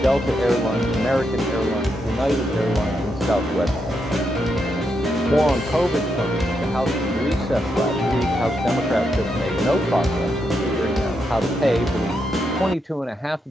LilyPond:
<<
  \new Staff \with { instrumentName = "Lead electric guitar" } { \time 4/4 \key c \minor \tempo 4 = 132 c''8 g'8 ees''8 bes'8 c''8 g'8 g'4 | r1 | r4 ees''8 bes'8 c''8 g'8 ees''8 bes'8 | c''8 g'8 ees''8 bes'8 c''8 g'8 c''4 |
r4 c'''16 bes''16 g''16 bes''16 g''16 fis''16 f''16 g''16 f''16 ees''16 f''16 ees''16 | c''16 ees''16 c''16 bes'16 c''16 bes'16 g'2~ g'8~ | g'8 r2 c'''4 bes''8 | }
  \new Staff \with { instrumentName = "Overdriven electric guitar" } { \clef bass \time 4/4 \key c \minor <c g>8 <c g c'>8 <c g>8 <bes, f bes>8 <f c' f'>8 <c g>8 <c g c'>8 <ees bes ees'>8 | <c g>8 <c g c'>8 <c g>8 <bes, f bes>8 <f c' f'>8 <c g>8 <c g c'>8 <ees bes ees'>8 | <c g>8 <c g c'>8 <c g>8 <bes, f bes>8 <f c' f'>8 <c g>8 <ees bes ees'>4 | <c g>8 <c g c'>8 <c g>8 <bes, f bes>8 <f c' f'>8 <c g>8 <c g c'>8 <ees bes ees'>8 |
<c g>8 <c g c'>8 <c g>8 <bes, f bes>8 <f c' f'>8 <c g>8 <c g c'>8 <ees bes ees'>8 | <c g>8 <c g c'>8 <c g>8 <bes, f bes>8 <f c' f'>8 <c g>8 <c g c'>8 <ees bes ees'>8 | <c g>8 <c g c'>8 <c g>8 <bes, f bes>8 <f c' f'>8 <c g>8 <ees bes ees'>4 | }
  \new Staff \with { instrumentName = "Picked electric bass" } { \clef bass \time 4/4 \key c \minor c,8 c,8 c,8 bes,,8 f,8 c,8 c,8 ees,8 | c,8 c,8 c,8 bes,,8 f,8 c,8 c,8 ees,8 | c,8 c,8 c,8 bes,,8 f,8 c,8 ees,4 | c,8 c,8 c,8 bes,,8 f,8 c,8 c,8 ees,8 |
c,8 c,8 c,8 bes,,8 f,8 c,8 c,8 ees,8 | c,8 c,8 c,8 bes,,8 f,8 c,8 c,8 ees,8 | c,8 c,8 c,8 bes,,8 f,8 c,8 ees,4 | }
  \new DrumStaff \with { instrumentName = "Drums" } \drummode { \time 4/4 <hho bd>8 <hho sn>16 sn16 <hho sn>8 hho16 bd16 <hho bd>8 hho8 <hho sn>8 hho8 | <hho bd>8 hho16 sn16 <hho sn>8 hho8 <hho bd>8 hho8 <hho sn>8 hho8 | <hho bd>8 <hho sn>16 sn16 <hho sn>8 hho16 bd16 <hho bd>8 hho8 sn16 sn16 toml16 sn16 | <cymc bd>8 hho16 sn16 <hho sn>8 hho8 <hho bd>8 hho8 <hho sn>8 hho8 |
<hho bd>8 <hho sn>16 sn16 <hho sn>8 hho16 bd16 <hho bd>8 hho8 <hho sn>8 hho8 | <hho bd>8 hho8 <hho sn>8 hho8 <hho bd>8 hho8 <hho sn>8 hho8 | <hho bd>8 <hho sn>8 <hho sn>8 hho16 bd16 <hho bd>8 hho8 <hho sn>8 hho8 | }
>>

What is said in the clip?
Delta Airlines, American Airlines, United Airlines, and Southwest Airlines. More on COVID funding. With the House in recess last week, House Democrats have made no progress in figuring out how to pay for the $22.5